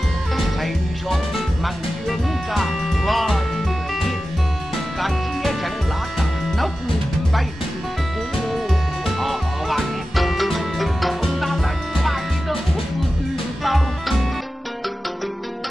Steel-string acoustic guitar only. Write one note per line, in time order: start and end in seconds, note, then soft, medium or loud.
0.03 0.73 A2 medium
0.38 0.60 E3 medium
0.38 0.61 G3 loud
0.38 0.61 C#4 loud
0.38 0.60 E4 loud
0.61 0.75 C#4 medium
0.61 0.74 E4 medium
0.75 1.45 E2 medium
1.10 1.33 D3 loud
1.10 1.33 G#3 medium
1.10 1.33 B3 medium
1.10 1.32 E4 loud
1.33 1.47 B3 soft
1.33 1.46 E4 medium
1.47 2.17 A2 medium
1.83 2.05 E3 medium
1.83 2.06 G3 loud
1.83 2.06 C#4 loud
1.83 2.04 E4 loud
2.05 2.20 C#4 soft
2.05 2.19 E4 medium
2.19 2.89 E2 loud
2.55 2.77 E3 medium
2.55 2.78 G3 medium
2.55 2.78 C#4 medium
2.55 2.77 E4 medium
2.78 2.92 C#4 medium
2.78 2.91 E4 medium
2.92 3.62 A2 medium
3.27 3.50 E3 medium
3.27 3.50 G3 medium
3.27 3.50 C#4 medium
3.27 3.49 E4 loud
3.51 3.65 C#4 medium
3.51 3.64 E4 medium
3.65 4.34 E2 medium
4.00 4.22 E3 loud
4.00 4.22 G3 medium
4.00 4.23 C#4 loud
4.00 4.22 E4 loud
4.23 4.37 C#4 soft
4.23 4.36 E4 medium
4.37 4.71 D3 medium
4.72 5.07 D3 medium
4.72 5.08 A3 medium
4.72 5.08 C4 loud
4.72 5.08 F#4 medium
5.09 5.79 A2 medium
5.45 5.67 D3 medium
5.45 5.67 A3 loud
5.45 5.67 C4 loud
5.45 5.67 F#4 loud
5.68 5.82 C4 soft
5.68 5.81 F#4 medium
5.82 6.51 A2 medium
6.17 6.39 E3 loud
6.17 6.39 G3 medium
6.17 6.39 C#4 loud
6.17 6.37 E4 loud
6.39 6.53 C#4 medium
6.39 6.52 E4 medium
6.53 7.23 E2 loud
6.88 7.11 E3 medium
6.88 7.11 G3 loud
6.88 7.12 C#4 loud
6.88 7.10 E4 loud
7.11 7.26 C#4 soft
7.11 7.25 E4 medium
7.26 7.60 D3 medium
7.61 7.83 D3 loud
7.61 7.84 A3 medium
7.61 7.84 C4 medium
7.61 7.82 F#4 loud
7.84 7.98 C4 soft
7.84 7.97 F#4 medium
7.98 8.67 A2 medium
8.33 8.55 D3 medium
8.33 8.56 A3 medium
8.33 8.56 C4 loud
8.33 8.54 F#4 loud
8.56 8.70 C4 soft
8.56 8.69 F#4 medium
8.69 9.03 D3 medium
9.04 9.27 D3 medium
9.04 9.27 A3 medium
9.04 9.28 C4 medium
9.04 9.26 F#4 loud
9.28 9.42 C4 medium
9.28 9.41 F#4 medium
9.42 10.12 A2 medium
9.77 9.99 D3 loud
9.77 10.00 A3 loud
9.77 10.00 C4 medium
9.77 9.99 F#4 loud
10.00 10.15 C4 soft
10.00 10.14 F#4 medium
10.15 10.84 A2 medium
10.50 10.72 E3 medium
10.50 10.73 G3 medium
10.50 10.73 C#4 medium
10.50 10.72 E4 loud
10.73 10.87 C#4 medium
10.73 10.86 E4 medium
10.87 11.56 E2 medium
11.22 11.44 E3 loud
11.22 11.44 G3 medium
11.22 11.45 C#4 loud
11.22 11.44 E4 medium
11.45 11.59 C#4 soft
11.45 11.58 E4 medium
11.58 12.28 A2 medium
11.93 12.15 E3 medium
11.93 12.16 G3 medium
11.93 12.16 C#4 medium
11.93 12.15 E4 loud
12.16 12.31 C#4 medium
12.16 12.29 E4 medium
12.30 13.00 E2 loud
12.65 12.88 E3 loud
12.65 12.88 G3 loud
12.65 12.88 C#4 loud
12.65 12.88 E4 loud
12.89 13.03 C#4 soft
12.89 13.02 E4 medium
13.02 13.72 E2 medium
13.38 13.60 D3 medium
13.38 13.61 G#3 medium
13.38 13.61 B3 loud
13.38 13.59 E4 loud
13.61 13.75 B3 medium
13.61 13.74 E4 medium
13.75 14.41 B2 loud
14.10 14.32 D3 medium
14.10 14.32 G#3 medium
14.10 14.33 B3 loud
14.10 14.32 E4 loud
14.33 14.41 B3 medium
14.33 14.41 E4 medium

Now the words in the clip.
才女说，孟君家我愿意的，能够接近那个那功夫陪你过完。洪大人外头只管走，